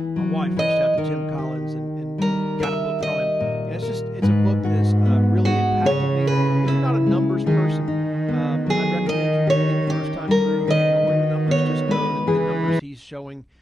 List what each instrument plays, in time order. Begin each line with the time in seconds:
Already playing: nylon-string guitar E3 B3 E4 G#4
0.16 nylon-string guitar F#3
0.57 nylon-string guitar E3, steel-string acoustic guitar D#5
0.97 nylon-string guitar D#3 A#4
1.38 nylon-string guitar G4
2.18 nylon-string guitar G3, steel-string acoustic guitar A#4
2.60 nylon-string guitar A#4, steel-string acoustic guitar E5
3.00 nylon-string guitar G4, steel-string acoustic guitar D#5
3.40 nylon-string guitar A#2
3.82 nylon-string guitar A#4
4.22 nylon-string guitar G#2 B4, cello G#2
4.63 cello G#2, nylon-string guitar F#4
5.06 nylon-string guitar B3
5.45 nylon-string guitar G#3, steel-string acoustic guitar F#4
5.84 cello C#3, nylon-string guitar C#3 G#4, steel-string acoustic guitar C#5
6.26 nylon-string guitar E4, steel-string acoustic guitar B4
6.66 nylon-string guitar C#4, steel-string acoustic guitar E4
7.06 nylon-string guitar G#3
7.45 cello D#3, nylon-string guitar D#3 G#4
7.86 cello D#3, nylon-string guitar D#4
8.28 nylon-string guitar B3
8.66 nylon-string guitar F#3, steel-string acoustic guitar G#4
9.06 cello D#3, nylon-string guitar D#3 A#4, steel-string acoustic guitar D#5
9.47 nylon-string guitar G4, steel-string acoustic guitar C#5
9.87 nylon-string guitar C#4, steel-string acoustic guitar G4
10.28 nylon-string guitar G3, steel-string acoustic guitar A#4
10.66 cello D#3, nylon-string guitar D#3 B4
10.70 steel-string acoustic guitar D#5
11.07 cello D#3, nylon-string guitar F#4
11.48 nylon-string guitar B3, steel-string acoustic guitar C#5
11.88 nylon-string guitar G#3, steel-string acoustic guitar B4
12.26 cello E3, nylon-string guitar E3 G#4
12.68 nylon-string guitar E4